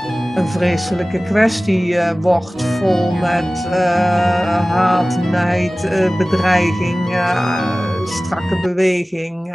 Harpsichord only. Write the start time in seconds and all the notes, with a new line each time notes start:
0.02 D#4 F#4 B4
0.06 B2
0.35 G#2
0.61 F#2
0.84 E4 G#4 B4
0.89 E2
1.17 F#2
1.46 G#2
1.74 A2
2.01 G#2
2.31 F#2
2.54 D#4 F#4 B4
2.59 B2
2.86 G#2
3.12 E2
3.37 D#2
3.64 E2
3.92 G#2
4.13 E4 F#4 C#5
4.17 F#2
4.43 G#2
4.70 A#2
4.91 D#4 F#4 B4
4.96 B2
5.21 G#2
5.48 F#2
5.69 E4 G#4 B4
5.74 E2
6.00 G#2
6.27 F#2
6.53 G#2
6.78 B2
7.05 A#2
7.26 F#4 A4 B4
7.31 B2
7.57 G#2
7.84 F#2
8.05 E4 G#4 B4
8.10 E2
8.36 F#2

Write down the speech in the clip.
een vreselijke kwestie uh, wordt, vol met haat, nijd, bedreiging, strakke beweging.